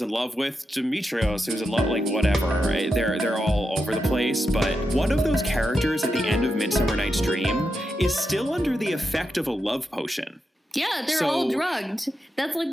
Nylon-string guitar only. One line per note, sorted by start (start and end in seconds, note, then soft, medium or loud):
5.77 6.15 A#4 medium
6.15 6.67 G#4 medium
6.72 6.90 G#4 medium
6.90 7.24 A#4 medium
7.28 7.33 A#4 medium
7.48 7.74 C5 medium
7.75 8.00 C#5 medium
8.04 9.97 D5 medium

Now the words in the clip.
in love with Demetrius, who's in love like whatever. Eh, They're they're all over the place, but one of those characters at the end of Midsummer Night's Dream is still under the effect of a love potion. Yeah, they're So- all drugged. That's like